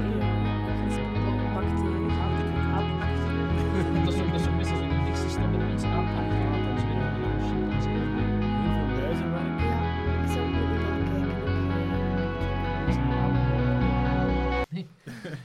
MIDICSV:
0, 0, Header, 1, 5, 480
1, 0, Start_track
1, 0, Key_signature, 4, "major"
1, 0, Tempo, 937500
1, 833, Time_signature, 4, 2, 24, 8
1, 7497, End_track
2, 0, Start_track
2, 0, Title_t, "Ambient pad"
2, 0, Program_c, 0, 92
2, 0, Note_on_c, 0, 56, 78
2, 0, Note_on_c, 0, 59, 73
2, 0, Note_on_c, 0, 68, 85
2, 811, Note_off_c, 0, 59, 0
2, 812, Note_off_c, 0, 56, 0
2, 831, Note_on_c, 0, 52, 79
2, 831, Note_on_c, 0, 61, 75
2, 831, Note_on_c, 0, 66, 73
2, 2732, Note_off_c, 0, 68, 0
2, 2733, Note_off_c, 0, 52, 0
2, 2733, Note_off_c, 0, 61, 0
2, 2751, Note_on_c, 0, 59, 73
2, 2752, Note_on_c, 0, 56, 76
2, 4653, Note_off_c, 0, 56, 0
2, 4653, Note_off_c, 0, 59, 0
2, 4676, Note_on_c, 0, 52, 80
2, 4677, Note_on_c, 0, 61, 69
2, 4677, Note_on_c, 0, 68, 84
2, 5611, Note_off_c, 0, 66, 0
2, 5625, Note_off_c, 0, 52, 0
2, 5625, Note_off_c, 0, 68, 0
2, 5634, Note_on_c, 0, 64, 74
2, 5634, Note_on_c, 0, 71, 86
2, 5635, Note_on_c, 0, 54, 73
2, 6576, Note_off_c, 0, 61, 0
2, 6584, Note_off_c, 0, 54, 0
2, 6584, Note_off_c, 0, 64, 0
2, 6584, Note_off_c, 0, 71, 0
2, 6595, Note_on_c, 0, 71, 87
2, 6595, Note_on_c, 0, 73, 76
2, 6595, Note_on_c, 0, 85, 93
2, 6596, Note_on_c, 0, 78, 81
2, 7497, Note_off_c, 0, 71, 0
2, 7497, Note_off_c, 0, 73, 0
2, 7497, Note_off_c, 0, 78, 0
2, 7497, Note_off_c, 0, 85, 0
2, 7497, End_track
3, 0, Start_track
3, 0, Title_t, "Clean electric guitar"
3, 0, Program_c, 1, 27
3, 0, Note_on_c, 1, 44, 76
3, 0, Note_on_c, 1, 59, 55
3, 0, Note_on_c, 1, 63, 52
3, 0, Note_on_c, 1, 68, 53
3, 106, Note_off_c, 1, 68, 0
3, 108, Note_on_c, 1, 68, 57
3, 225, Note_off_c, 1, 63, 0
3, 231, Note_on_c, 1, 63, 59
3, 348, Note_off_c, 1, 59, 0
3, 350, Note_on_c, 1, 59, 54
3, 466, Note_off_c, 1, 68, 0
3, 468, Note_on_c, 1, 68, 53
3, 583, Note_off_c, 1, 63, 0
3, 589, Note_on_c, 1, 63, 56
3, 708, Note_off_c, 1, 59, 0
3, 710, Note_on_c, 1, 59, 53
3, 830, Note_on_c, 1, 52, 77
3, 879, Note_off_c, 1, 44, 0
3, 879, Note_off_c, 1, 63, 0
3, 949, Note_off_c, 1, 59, 0
3, 951, Note_on_c, 1, 61, 52
3, 1069, Note_off_c, 1, 68, 0
3, 1071, Note_on_c, 1, 68, 62
3, 1192, Note_on_c, 1, 64, 55
3, 1309, Note_off_c, 1, 61, 0
3, 1311, Note_on_c, 1, 61, 57
3, 1428, Note_off_c, 1, 68, 0
3, 1430, Note_on_c, 1, 68, 53
3, 1545, Note_off_c, 1, 64, 0
3, 1551, Note_on_c, 1, 64, 52
3, 1670, Note_off_c, 1, 61, 0
3, 1672, Note_on_c, 1, 61, 58
3, 1784, Note_off_c, 1, 52, 0
3, 1790, Note_on_c, 1, 52, 69
3, 1910, Note_off_c, 1, 61, 0
3, 1912, Note_on_c, 1, 61, 53
3, 2028, Note_off_c, 1, 68, 0
3, 2030, Note_on_c, 1, 68, 58
3, 2142, Note_off_c, 1, 64, 0
3, 2149, Note_on_c, 1, 64, 58
3, 2268, Note_off_c, 1, 61, 0
3, 2270, Note_on_c, 1, 61, 54
3, 2386, Note_off_c, 1, 68, 0
3, 2388, Note_on_c, 1, 68, 56
3, 2504, Note_off_c, 1, 64, 0
3, 2510, Note_on_c, 1, 64, 57
3, 2629, Note_off_c, 1, 61, 0
3, 2631, Note_on_c, 1, 61, 53
3, 2750, Note_on_c, 1, 44, 72
3, 2799, Note_off_c, 1, 52, 0
3, 2799, Note_off_c, 1, 64, 0
3, 2866, Note_off_c, 1, 61, 0
3, 2868, Note_on_c, 1, 59, 48
3, 2986, Note_off_c, 1, 68, 0
3, 2988, Note_on_c, 1, 68, 64
3, 3109, Note_on_c, 1, 63, 55
3, 3226, Note_off_c, 1, 59, 0
3, 3228, Note_on_c, 1, 59, 56
3, 3343, Note_off_c, 1, 68, 0
3, 3345, Note_on_c, 1, 68, 55
3, 3459, Note_off_c, 1, 63, 0
3, 3465, Note_on_c, 1, 63, 52
3, 3584, Note_off_c, 1, 59, 0
3, 3586, Note_on_c, 1, 59, 55
3, 3702, Note_off_c, 1, 44, 0
3, 3708, Note_on_c, 1, 44, 76
3, 3827, Note_off_c, 1, 59, 0
3, 3829, Note_on_c, 1, 59, 50
3, 3948, Note_off_c, 1, 68, 0
3, 3950, Note_on_c, 1, 68, 56
3, 4064, Note_off_c, 1, 63, 0
3, 4070, Note_on_c, 1, 63, 57
3, 4185, Note_off_c, 1, 59, 0
3, 4187, Note_on_c, 1, 59, 55
3, 4308, Note_off_c, 1, 68, 0
3, 4310, Note_on_c, 1, 68, 61
3, 4424, Note_off_c, 1, 63, 0
3, 4430, Note_on_c, 1, 63, 53
3, 4548, Note_off_c, 1, 59, 0
3, 4550, Note_on_c, 1, 59, 51
3, 4670, Note_on_c, 1, 52, 73
3, 4718, Note_off_c, 1, 44, 0
3, 4719, Note_off_c, 1, 63, 0
3, 4719, Note_off_c, 1, 68, 0
3, 4790, Note_off_c, 1, 59, 0
3, 4792, Note_on_c, 1, 61, 50
3, 4911, Note_on_c, 1, 68, 63
3, 5034, Note_on_c, 1, 64, 53
3, 5153, Note_off_c, 1, 61, 0
3, 5155, Note_on_c, 1, 61, 56
3, 5269, Note_off_c, 1, 68, 0
3, 5275, Note_on_c, 1, 68, 55
3, 5392, Note_off_c, 1, 64, 0
3, 5394, Note_on_c, 1, 64, 56
3, 5511, Note_off_c, 1, 61, 0
3, 5513, Note_on_c, 1, 61, 57
3, 5633, Note_on_c, 1, 42, 72
3, 5679, Note_off_c, 1, 52, 0
3, 5681, Note_off_c, 1, 64, 0
3, 5682, Note_off_c, 1, 68, 0
3, 5751, Note_off_c, 1, 61, 0
3, 5753, Note_on_c, 1, 59, 52
3, 5872, Note_on_c, 1, 66, 59
3, 5991, Note_on_c, 1, 61, 58
3, 6112, Note_off_c, 1, 59, 0
3, 6114, Note_on_c, 1, 59, 52
3, 6232, Note_off_c, 1, 66, 0
3, 6234, Note_on_c, 1, 66, 52
3, 6350, Note_off_c, 1, 61, 0
3, 6352, Note_on_c, 1, 61, 60
3, 6471, Note_off_c, 1, 59, 0
3, 6473, Note_on_c, 1, 59, 49
3, 6593, Note_on_c, 1, 47, 84
3, 6641, Note_off_c, 1, 42, 0
3, 6710, Note_off_c, 1, 59, 0
3, 6712, Note_on_c, 1, 59, 61
3, 6727, Note_off_c, 1, 61, 0
3, 6833, Note_on_c, 1, 61, 65
3, 6953, Note_off_c, 1, 59, 0
3, 6955, Note_on_c, 1, 59, 61
3, 7069, Note_off_c, 1, 61, 0
3, 7071, Note_on_c, 1, 61, 61
3, 7191, Note_off_c, 1, 59, 0
3, 7193, Note_on_c, 1, 59, 57
3, 7311, Note_off_c, 1, 61, 0
3, 7314, Note_on_c, 1, 61, 61
3, 7432, Note_off_c, 1, 66, 0
3, 7434, Note_on_c, 1, 66, 70
3, 7497, Note_off_c, 1, 47, 0
3, 7497, Note_off_c, 1, 59, 0
3, 7497, Note_off_c, 1, 61, 0
3, 7497, Note_off_c, 1, 66, 0
3, 7497, End_track
4, 0, Start_track
4, 0, Title_t, "Clean electric guitar"
4, 0, Program_c, 2, 27
4, 6586, Note_on_c, 2, 47, 85
4, 6595, Note_on_c, 2, 54, 84
4, 6601, Note_on_c, 2, 59, 94
4, 6607, Note_on_c, 2, 61, 102
4, 7058, Note_off_c, 2, 47, 0
4, 7065, Note_on_c, 2, 47, 66
4, 7071, Note_off_c, 2, 54, 0
4, 7077, Note_on_c, 2, 54, 72
4, 7080, Note_off_c, 2, 61, 0
4, 7085, Note_off_c, 2, 59, 0
4, 7087, Note_on_c, 2, 59, 68
4, 7095, Note_on_c, 2, 61, 72
4, 7497, Note_off_c, 2, 47, 0
4, 7497, Note_off_c, 2, 54, 0
4, 7497, Note_off_c, 2, 59, 0
4, 7497, Note_off_c, 2, 61, 0
4, 7497, End_track
5, 0, Start_track
5, 0, Title_t, "Picked electric bass"
5, 0, Program_c, 3, 34
5, 0, Note_on_c, 3, 32, 92
5, 86, Note_off_c, 3, 32, 0
5, 114, Note_on_c, 3, 32, 78
5, 325, Note_off_c, 3, 32, 0
5, 354, Note_on_c, 3, 32, 88
5, 564, Note_off_c, 3, 32, 0
5, 593, Note_on_c, 3, 32, 81
5, 804, Note_off_c, 3, 32, 0
5, 831, Note_on_c, 3, 28, 96
5, 1043, Note_off_c, 3, 28, 0
5, 1071, Note_on_c, 3, 28, 85
5, 1283, Note_off_c, 3, 28, 0
5, 1312, Note_on_c, 3, 28, 76
5, 1523, Note_off_c, 3, 28, 0
5, 1554, Note_on_c, 3, 28, 87
5, 1765, Note_off_c, 3, 28, 0
5, 1792, Note_on_c, 3, 28, 91
5, 2004, Note_off_c, 3, 28, 0
5, 2032, Note_on_c, 3, 28, 87
5, 2244, Note_off_c, 3, 28, 0
5, 2271, Note_on_c, 3, 28, 91
5, 2483, Note_off_c, 3, 28, 0
5, 2512, Note_on_c, 3, 28, 84
5, 2724, Note_off_c, 3, 28, 0
5, 2753, Note_on_c, 3, 32, 100
5, 2964, Note_off_c, 3, 32, 0
5, 2994, Note_on_c, 3, 32, 82
5, 3204, Note_off_c, 3, 32, 0
5, 3232, Note_on_c, 3, 32, 77
5, 3443, Note_off_c, 3, 32, 0
5, 3474, Note_on_c, 3, 32, 85
5, 3684, Note_off_c, 3, 32, 0
5, 3715, Note_on_c, 3, 32, 93
5, 3925, Note_off_c, 3, 32, 0
5, 3956, Note_on_c, 3, 32, 79
5, 4166, Note_off_c, 3, 32, 0
5, 4196, Note_on_c, 3, 32, 91
5, 4406, Note_off_c, 3, 32, 0
5, 4436, Note_on_c, 3, 32, 89
5, 4675, Note_off_c, 3, 32, 0
5, 4675, Note_on_c, 3, 28, 95
5, 4885, Note_off_c, 3, 28, 0
5, 4912, Note_on_c, 3, 28, 80
5, 5123, Note_off_c, 3, 28, 0
5, 5151, Note_on_c, 3, 28, 83
5, 5363, Note_off_c, 3, 28, 0
5, 5392, Note_on_c, 3, 28, 90
5, 5604, Note_off_c, 3, 28, 0
5, 5633, Note_on_c, 3, 30, 89
5, 5844, Note_off_c, 3, 30, 0
5, 5872, Note_on_c, 3, 30, 87
5, 6084, Note_off_c, 3, 30, 0
5, 6112, Note_on_c, 3, 30, 86
5, 6324, Note_off_c, 3, 30, 0
5, 6352, Note_on_c, 3, 30, 89
5, 6564, Note_off_c, 3, 30, 0
5, 6592, Note_on_c, 3, 35, 96
5, 6803, Note_off_c, 3, 35, 0
5, 6833, Note_on_c, 3, 35, 103
5, 7044, Note_off_c, 3, 35, 0
5, 7073, Note_on_c, 3, 35, 99
5, 7284, Note_off_c, 3, 35, 0
5, 7316, Note_on_c, 3, 35, 97
5, 7497, Note_off_c, 3, 35, 0
5, 7497, End_track
0, 0, End_of_file